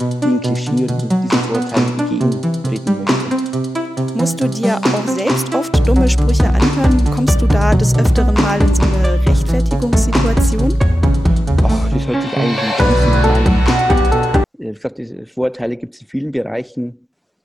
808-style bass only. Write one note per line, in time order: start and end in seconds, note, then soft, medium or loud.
5.74 6.37 B1 loud
6.40 6.61 B1 loud
6.84 7.05 B1 loud
7.28 7.49 B1 loud
7.50 7.71 B1 loud
7.72 8.04 B2 loud
8.05 8.37 B1 loud
8.60 8.82 B1 loud
8.82 9.25 B1 loud
9.27 9.69 A1 loud
9.93 10.35 A1 loud
10.37 10.79 A1 loud
10.81 11.02 E2 loud
11.03 11.24 A1 loud
11.25 11.49 A1 loud
11.47 11.58 E2 loud
11.58 11.90 A1 loud
12.80 13.43 B1 loud
13.46 13.67 B1 loud
13.90 14.11 B1 loud
14.34 14.44 B1 loud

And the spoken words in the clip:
dem Klischee und diesen Vorurteilen entgegentreten möchte. Musst du dir auch selbst oft dumme Sprüche anhören? Kommst du da des Öfteren mal in so eine Rechtfertigungssituation? Ach, das hält sich eigentlich in Grenzen. Ich meine, wie gesagt, diese Vorurteile gibt es in vielen Bereichen.